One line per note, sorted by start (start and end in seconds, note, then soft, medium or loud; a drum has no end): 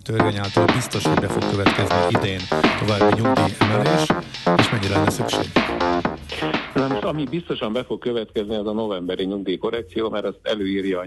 0.20 0.29 F2 loud
0.20 kick loud
0.20 closed hi-hat medium
0.32 closed hi-hat soft
0.44 open hi-hat loud
0.44 ride medium
0.57 0.66 F2 medium
0.57 closed hi-hat medium
0.68 kick loud
0.68 snare loud
0.68 closed hi-hat medium
0.93 1.03 D#2 soft
0.93 open hi-hat medium
0.93 ride medium
1.05 1.14 D#2 medium
1.05 closed hi-hat medium
1.17 1.27 A#1 soft
1.17 kick loud
1.17 closed hi-hat medium
1.30 1.39 A#1 medium
1.30 closed hi-hat soft
1.41 1.51 G#1 medium
1.41 open hi-hat loud
1.41 ride medium
1.54 closed hi-hat medium
1.66 kick loud
1.66 snare loud
1.66 closed hi-hat medium
1.78 1.88 A#1 medium
1.78 closed hi-hat soft
1.90 2.09 F2 loud
1.90 open hi-hat loud
1.90 ride medium
2.03 closed hi-hat medium
2.15 2.24 D#2 loud
2.15 kick loud
2.15 closed hi-hat medium
2.28 closed hi-hat soft
2.40 open hi-hat loud
2.40 ride medium
2.52 2.61 D#2 medium
2.52 closed hi-hat medium
2.64 kick loud
2.64 snare loud
2.64 closed hi-hat medium
2.88 2.98 G#2 soft
2.88 open hi-hat loud
2.88 ride medium
3.01 3.10 G#2 medium
3.01 closed hi-hat medium
3.12 kick loud
3.12 closed hi-hat medium
3.25 3.34 C3 medium
3.25 closed hi-hat soft
3.37 3.46 D#2 medium
3.37 kick medium
3.37 open hi-hat loud
3.37 ride medium
3.49 closed hi-hat medium
3.61 3.71 G#2 soft
3.61 kick loud
3.61 snare loud
3.61 closed hi-hat medium
3.73 3.83 G#2 medium
3.73 closed hi-hat soft
3.85 4.04 D#2 loud
3.85 open hi-hat loud
3.85 ride medium
3.98 closed hi-hat medium
4.10 4.19 F2 loud
4.10 kick loud
4.10 closed hi-hat medium
4.22 closed hi-hat soft
4.34 open hi-hat loud
4.34 ride medium
4.46 4.56 F2 medium
4.46 closed hi-hat medium
4.59 kick loud
4.59 snare loud
4.59 closed hi-hat medium
4.83 4.93 D#2 soft
4.83 open hi-hat loud
4.83 ride medium
4.95 5.04 D#2 medium
4.95 closed hi-hat medium
5.07 5.17 A#1 soft
5.07 kick loud
5.07 closed hi-hat medium
5.20 5.29 A#1 medium
5.20 closed hi-hat soft
5.32 5.42 G#1 medium
5.32 open hi-hat loud
5.32 ride medium
5.44 closed hi-hat medium
5.56 kick loud
5.56 snare loud
5.56 closed hi-hat medium
5.69 5.78 A#1 medium
5.69 closed hi-hat soft
5.80 5.99 F2 loud
5.80 open hi-hat loud
5.80 ride medium
5.93 closed hi-hat medium
6.05 6.15 D#2 loud
6.05 kick loud
6.05 closed hi-hat medium
6.17 closed hi-hat soft
6.29 open hi-hat loud
6.29 ride medium
6.42 6.51 D#2 medium
6.42 closed hi-hat medium
6.54 kick loud
6.54 snare loud
6.54 closed hi-hat medium
6.78 6.88 G#2 soft
6.78 open hi-hat loud
6.78 ride medium
6.90 7.00 G#2 medium
6.90 closed hi-hat medium
7.02 kick loud
7.02 closed hi-hat medium
7.15 7.24 C3 medium
7.15 closed hi-hat soft
7.27 7.37 D#2 medium
7.27 kick medium
7.27 open hi-hat loud
7.27 ride medium
7.39 7.49 G#2 soft
7.39 closed hi-hat soft
7.51 7.61 G#2 loud
7.51 kick loud
7.51 snare loud
7.51 closed hi-hat medium
7.64 closed hi-hat soft
7.76 open hi-hat loud
7.76 ride medium
7.88 closed hi-hat medium